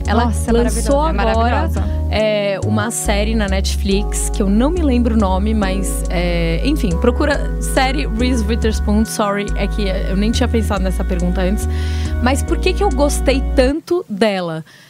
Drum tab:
HH |xxxxxxxx|xxxxxxx-|xxxxxxx-|xxxxxxx-|
BD |----o---|----o---|----o---|----o---|